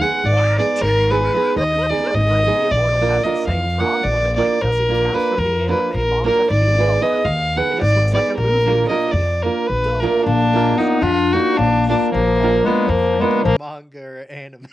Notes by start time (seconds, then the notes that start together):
0.00 G#3 B3 D#4 G#4 F#5
0.24 G#1 D5
0.58 G#3 B3 D#4 G#4 D5
0.81 G#1 A#4
1.10 G#3 B3 D#4 G#4 B4
1.34 G#3 B3 D#4 G#4
1.57 D#2 D#5
1.89 G#3 B3 D#4 G#4 D5
2.14 G#1 D#5
2.46 G#3 B3 D#4 G#4
2.71 A#1 D5
3.01 A#3 D4 F4 A#4
3.24 A#3 D4 F4 A#4 D#5
3.47 F2 F5
3.80 A#3 D4 F4 A#4 F#5
4.04 A#1 D5
4.36 A#3 D4 F4 A#4 D5
4.61 A#1 A#4
4.89 A#3 D4 F4 A#4
5.13 A#3 D4 F4 A#4 B4
5.38 F2 A#4
5.67 A#3 D4 F4 A#4 B4
5.94 A#1 A#4
6.24 A#3 D4 F4 A#4
6.50 G#1 D5
6.78 B3 D#4 G#4 B4
7.01 B3 D#4 G#4 B4 D#5
7.25 D#2 F5
7.56 B3 D#4 G#4 B4 F#5
7.81 G#1 D5
8.13 B3 D#4 G#4 B4 D5
8.37 A#1 A#4
8.66 A#3 D4 F4 A#4
8.88 A#3 D4 F4 A#4 D#5
9.11 F2 D5
9.42 A#3 D4 F4 A#4
9.67 A#1 B4
10.00 A#3 D4 F4 A#4
10.25 A#1 A#3 D4
10.53 A#3 D4 F4 A#4
10.77 A#3 B3 D4 D#4 F4 A#4
11.02 F2 D4 F4
11.33 A#3 D4 D#4 F4 F#4 A#4
11.57 A#1 A#3 D4
11.89 A#3 D4 F4 A#4
12.12 A#1 F3 A#3
12.42 A#3 D4 F4 A#4
12.64 G#3 A#3 B3 D4 F4 A#4
12.88 F2 F3 A#3
13.20 G#3 A#3 B3 D4 F4 A#4
13.44 A#1 F3 A#3